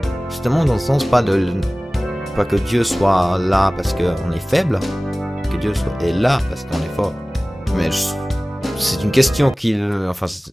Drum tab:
HH |xxxxxx|xxxxxx|xxxxxx|xxxxxx|
SD |---o--|---o--|---o--|---o--|
BD |o-o--o|o-o--o|o----o|o-o--o|

HH |xxxxxx|
SD |---o--|
BD |o-o--o|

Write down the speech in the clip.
Justement, dans le sens pas de pas que Dieu soit là parce qu'on est faible, mais que Dieu soit est là parce qu'on est fort. Mais je- c'est une question qu'il, enfin,